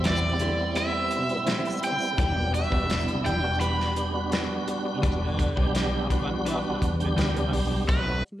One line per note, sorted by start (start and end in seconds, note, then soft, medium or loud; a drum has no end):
0.00 1.08 E2 medium
0.00 0.37 G3 medium
0.00 0.37 B3 medium
0.00 0.37 C4 medium
0.00 0.37 E4 medium
0.04 0.72 D5 medium
0.04 muted clean electric guitar stroke soft
0.04 snare loud
0.04 closed hi-hat loud
0.40 1.24 G3 medium
0.40 0.58 A3 medium
0.40 1.24 B3 medium
0.40 1.24 C4 medium
0.40 1.25 E4 medium
0.40 0.58 E4 medium
0.40 0.59 G4 medium
0.40 0.58 C5 medium
0.40 closed hi-hat medium
0.75 0.94 A3 medium
0.75 0.94 E4 medium
0.75 0.94 G4 medium
0.75 0.93 C5 medium
0.75 1.84 E5 medium
0.75 closed hi-hat medium
0.94 1.11 E4 soft
0.94 1.12 G4 soft
0.94 1.11 C5 soft
1.11 muted clean electric guitar stroke soft
1.11 closed hi-hat medium
1.29 2.13 G3 medium
1.29 2.13 B3 medium
1.29 2.13 C4 medium
1.29 2.13 E4 medium
1.29 closed hi-hat soft
1.47 1.65 A3 medium
1.47 1.64 E4 medium
1.47 1.64 G4 medium
1.47 1.64 C5 medium
1.47 snare loud
1.47 closed hi-hat medium
1.65 muted clean electric guitar stroke soft
1.65 closed hi-hat soft
1.82 2.18 G5 medium
1.82 muted clean electric guitar stroke soft
1.82 closed hi-hat medium
2.00 muted clean electric guitar stroke soft
2.18 2.64 E1 loud
2.18 2.36 E3 medium
2.18 2.52 F#3 medium
2.18 2.52 G3 medium
2.18 2.52 B3 medium
2.18 2.36 D4 medium
2.18 2.52 D4 medium
2.18 2.36 G4 medium
2.18 2.35 B4 medium
2.18 2.54 G5 medium
2.18 kick loud
2.18 closed hi-hat medium
2.36 muted clean electric guitar stroke soft
2.54 2.87 G3 medium
2.54 2.87 B3 medium
2.54 2.87 D4 medium
2.54 2.87 F#4 medium
2.54 3.21 E5 loud
2.54 muted clean electric guitar stroke soft
2.54 closed hi-hat medium
2.72 3.02 E1 medium
2.72 2.88 D4 soft
2.72 2.89 G4 medium
2.72 2.89 B4 soft
2.72 kick medium
2.89 3.40 G3 medium
2.89 3.40 B3 medium
2.89 3.40 D4 medium
2.89 3.40 E4 medium
2.89 muted clean electric guitar stroke soft
2.89 snare loud
2.89 closed hi-hat medium
3.08 muted fingered electric bass stroke soft
3.08 closed hi-hat soft
3.24 4.47 E1 medium
3.24 3.43 E3 medium
3.24 3.43 D4 soft
3.24 3.42 G4 soft
3.24 3.42 B4 medium
3.24 3.60 G5 medium
3.24 closed hi-hat medium
3.43 3.93 G3 medium
3.43 3.93 B3 medium
3.43 3.93 D4 medium
3.43 3.94 F#4 medium
3.43 muted clean electric guitar stroke soft
3.60 3.78 E3 medium
3.60 3.79 D4 medium
3.60 3.78 G4 medium
3.60 3.77 B4 medium
3.60 4.63 B5 loud
3.60 closed hi-hat medium
3.78 3.96 D4 soft
3.78 3.96 G4 soft
3.78 3.96 B4 soft
3.78 snare soft
3.95 4.12 G3 medium
3.95 4.13 B3 medium
3.95 4.13 D4 medium
3.95 4.13 G4 medium
3.95 muted clean electric guitar stroke soft
3.95 closed hi-hat medium
4.14 5.49 G3 medium
4.14 5.49 B3 medium
4.14 5.49 D4 medium
4.14 5.49 F#4 medium
4.32 4.50 E3 medium
4.32 4.50 D4 medium
4.32 4.49 G4 medium
4.32 4.49 B4 medium
4.32 snare loud
4.32 closed hi-hat medium
4.50 muted clean electric guitar stroke soft
4.67 muted clean electric guitar stroke soft
4.67 closed hi-hat medium
4.85 muted clean electric guitar stroke medium
5.02 5.49 E1 loud
5.02 5.21 E3 medium
5.02 5.21 D4 medium
5.02 5.20 G4 medium
5.02 5.20 B4 medium
5.02 kick loud
5.02 closed hi-hat medium
5.21 muted clean electric guitar stroke soft
5.38 muted clean electric guitar stroke soft
5.38 kick medium
5.38 closed hi-hat medium
5.56 6.63 B1 medium
5.56 6.07 G3 medium
5.56 6.07 B3 medium
5.56 6.07 D4 medium
5.56 5.73 D4 soft
5.56 6.07 G4 loud
5.56 5.73 G4 medium
5.56 5.74 B4 medium
5.56 kick medium
5.74 muted clean electric guitar stroke soft
5.74 snare loud
5.74 closed hi-hat medium
6.10 6.28 E3 medium
6.10 6.95 G3 medium
6.10 6.95 B3 medium
6.10 6.95 D4 medium
6.10 6.28 D4 medium
6.10 6.95 F#4 medium
6.10 6.28 G4 medium
6.10 6.27 B4 medium
6.10 kick medium
6.10 closed hi-hat medium
6.28 muted clean electric guitar stroke soft
6.45 6.64 E3 medium
6.45 6.64 D4 medium
6.45 6.63 G4 medium
6.45 6.62 B4 medium
6.45 closed hi-hat medium
6.64 6.80 D4 soft
6.64 6.81 G4 medium
6.64 6.81 B4 medium
6.82 7.14 E2 medium
6.82 muted clean electric guitar stroke soft
6.82 kick medium
6.82 closed hi-hat medium
7.00 7.84 G3 medium
7.00 7.84 B3 medium
7.00 7.84 D4 medium
7.00 7.85 G4 loud
7.00 closed hi-hat soft
7.16 7.49 D2 medium
7.16 7.35 E3 medium
7.16 7.35 D4 medium
7.16 7.34 G4 medium
7.16 7.34 B4 medium
7.16 snare loud
7.16 closed hi-hat medium
7.35 muted clean electric guitar stroke medium
7.35 closed hi-hat soft
7.52 7.85 B1 medium
7.52 muted clean electric guitar stroke soft
7.52 open hi-hat medium
7.71 muted clean electric guitar stroke soft
7.88 8.25 B1 loud
7.88 8.23 A3 medium
7.88 8.07 B3 medium
7.88 8.23 C4 medium
7.88 8.06 D#4 medium
7.88 8.23 D#4 medium
7.88 8.23 F#4 medium
7.88 8.06 A4 medium
7.88 8.25 B4 medium
7.88 8.05 C5 medium
7.88 kick loud
7.88 closed hi-hat medium
8.07 muted clean electric guitar stroke soft